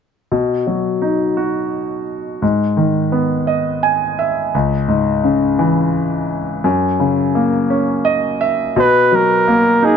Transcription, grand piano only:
0.32 2.39 B2 soft
0.67 2.04 F#3 soft
1.02 2.39 D#4 soft
1.37 2.39 F#4 soft
2.42 4.50 G#2 soft
2.77 4.14 D#3 soft
3.12 4.49 B3 soft
3.47 4.50 D#5 soft
3.83 4.16 G#5 soft
4.19 4.51 E5 soft
4.55 6.61 C#2 soft
4.88 6.25 G#2 soft
5.24 6.61 C#3 soft
5.59 6.61 E3 soft
6.64 8.72 F#2 soft
7.00 8.36 C#3 soft
7.35 8.72 A#3 soft
7.70 8.73 C#4 soft
8.05 8.38 D#5 medium
8.41 8.73 E5 soft
8.76 9.97 B2 medium
9.12 9.97 F#3 soft
9.48 9.97 A#3 soft
9.82 9.97 D#4 soft

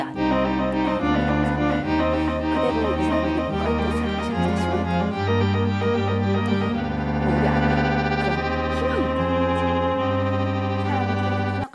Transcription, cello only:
0.17 0.91 C2 medium
1.01 1.75 D2 medium
1.85 2.59 D#2 medium
2.69 3.41 D#2 medium
3.51 4.23 D#2 medium
4.32 5.03 F2 medium
5.13 5.85 G2 medium
5.94 6.65 G2 medium
6.75 8.38 D2 medium
8.36 9.20 D#2 medium
9.18 10.01 F2 medium
10.02 11.64 G2 medium

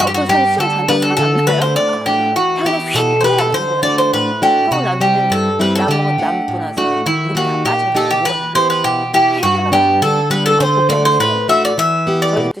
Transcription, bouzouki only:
0.00 0.07 F#4 medium
0.07 0.14 G4 medium
0.14 0.29 F#4 medium
0.29 0.57 G4 medium
0.60 0.87 A4 medium
0.88 1.02 B4 medium
1.02 1.15 A4 medium
1.17 1.45 A4 medium
1.47 1.61 B4 medium
1.62 1.76 C5 medium
1.76 2.04 D5 medium
2.06 2.34 G4 medium
2.36 2.63 F#4 medium
2.66 2.95 G4 medium
2.96 3.22 A4 medium
3.21 3.38 B4 medium
3.21 3.24 C5 medium
3.38 3.52 A4 medium
3.54 3.81 C5 medium
3.83 3.97 D5 medium
3.98 4.12 C5 medium
4.13 4.40 B4 medium
4.43 4.70 G4 medium
4.72 4.99 F#4 medium
5.01 5.31 G4 medium
5.32 5.58 A4 medium
5.61 5.74 B4 medium
5.75 5.90 A4 medium
5.91 6.74 G4 medium
6.78 7.05 F#4 medium
7.06 7.36 E4 medium
7.37 7.65 F#4 medium
7.65 7.96 G4 medium
7.96 8.10 A4 medium
8.11 8.25 G4 medium
8.25 8.52 B4 medium
8.55 8.68 C5 medium
8.70 8.83 B4 medium
8.84 9.11 G4 medium
9.14 9.42 G4 medium
9.43 9.72 F#4 medium
9.73 10.00 G4 medium
10.02 10.30 A4 medium
10.31 10.44 B4 medium
10.46 10.59 A4 medium
10.60 10.88 C5 medium
10.90 11.03 D5 medium
11.05 11.18 C5 medium
11.20 11.47 B4 medium
11.49 11.62 E5 medium
11.65 11.78 D5 medium
11.79 12.19 E5 loud
12.22 12.51 D5 medium

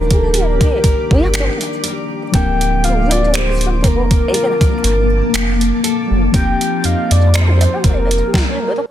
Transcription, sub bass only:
0.00 0.60 D#1 medium
0.84 0.95 G1 soft
1.11 1.49 G1 medium
2.34 3.85 D1 loud
3.84 4.22 F1 medium
4.84 5.22 G1 medium
5.34 5.72 F1 medium
6.11 6.28 F#1 medium
6.34 6.54 F1 loud
6.84 6.95 F2 soft
7.11 7.66 F2 loud
7.84 8.22 F1 medium

